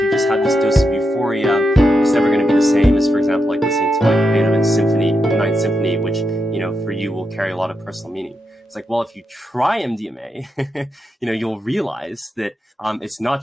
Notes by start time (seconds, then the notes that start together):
Already playing: A2 G4
0.12 E4
0.45 C#4
0.76 E3, kick
1.44 G4
1.76 E3 B3 D4 G#4, kick
2.13 G#4
2.49 D4
2.84 B3, kick
3.62 A4
4.01 A2 E3 C#4
4.07 E4 G4
5.24 A4
5.30 C#5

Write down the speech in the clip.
you just have this dose of euphoria, it's never going to be the same as, for example, like listening to like Beethoven's symphony, ninth symphony, which, you know, for you will carry a lot of personal meaning. It's like, well, if you try MDMA, you know, you'll realize that, um, it's not